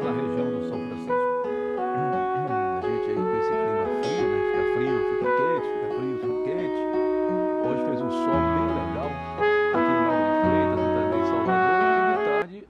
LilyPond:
<<
  \new Staff \with { instrumentName = "Flugelhorn" } { \time 6/8 \key e \major \tempo 4. = 58 gis'4 r8 b'8 gis'8 fis'8~ | fis'8 fis'8 gis'8 a'4 gis'8~ | gis'4. b'8 gis'8 r8 | dis'2~ dis'8 e'8~ |
e'4 r8 gis'8 e'8 dis'8~ | dis'8 dis'8 e'8 fis'4 gis'8 | }
  \new Staff \with { instrumentName = "Harmonium" } { \time 6/8 \key e \major r2. | r2. | r2. | r2. |
<e b cis' fis' gis'>2. | <a cis' fis'>2. | }
  \new Staff \with { instrumentName = "Steel-string acoustic guitar" } { \time 6/8 \key e \major << { <e b cis'>8 cis'8 gis'4 b8 cis'8 | cis'8 cis'8 fis'4 a8 b16 cis'16 | fis'8 fis'8 fis'4 dis'8 fis'8 | fis'8 dis'8 fis'4 b4 |
cis'8 cis'8 gis'4 b8 cis'8 | fis'8 cis'8 cis'4 a8 cis'8 | } \\ { e,4 r8 e4 r8 | fis,4 r8 fis4 r8 | gis,4 r8 b4 r8 | b,4 r8 fis4 r8 |
e,4 r8 e4 r8 | fis,4 r8 fis4 r8 | } >> }
  \new Staff \with { instrumentName = "Fretless electric bass" } { \clef bass \time 6/8 \key e \major r2. | r2. | r2. | r2. |
e,2. | fis,2. | }
>>